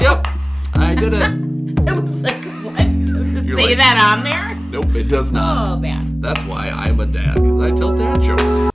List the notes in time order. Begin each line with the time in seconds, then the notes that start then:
0.01 C#2, kick
0.25 finger snap
0.76 C#2 E3 B3 D#4, kick
1.27 C#3
1.77 C#3, kick
2.29 finger snap
2.79 D#2 F#3 A#3 C#4, kick
3.81 A#2
4.32 D#2, finger snap
4.82 B1, kick
5.33 D#3 A#3 C#4
6.36 finger snap
6.86 B1, kick
7.36 C#2 B3 F#4 C#5 G#5 B5 E6, kick
8.15 C#2, kick
8.37 B3 G#4, clap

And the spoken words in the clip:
yep, I did it. I was like, what? Does it You're say like- that on there? Nope, it does not. Oh, bad. That's why I'm a dad, because I tell dad jokes.